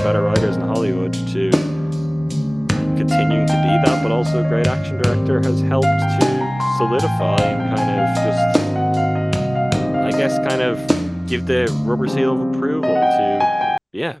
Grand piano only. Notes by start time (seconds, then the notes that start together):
Already playing: D#3 A3 C#4 A4 A#4 C5 C#5 D#5 F5
0.37 C#3 G#3 C4 A#4
1.51 F3 G3 C#4
2.70 D#3 G#3 C4
3.11 F5
3.31 D#5
3.50 G5
3.68 F5
3.87 F3 G#3 C#4 F5
4.26 D#5
4.45 C#5
5.03 G3 A#3 C4
5.83 F5
6.02 G5
6.21 G#5
6.41 A#5
6.60 C6
6.80 G#5
6.98 G5
7.20 D#5
7.33 G5
7.38 C#3 G#3 C4 F5
7.60 G5
7.78 G#5
7.98 F5
8.17 D#5
8.37 F5
8.55 F#3 A#3 C4 D#5
8.76 F#5
8.97 F5
9.15 D#5
9.35 D#5
9.55 F5
9.73 D#3 F3 G3 C4 D#5
9.94 F5
10.14 D#5
10.32 F5
12.06 C#3 F3 G3 C4
12.83 D#5
12.96 F#5
13.02 G5
13.40 G#5
13.61 G5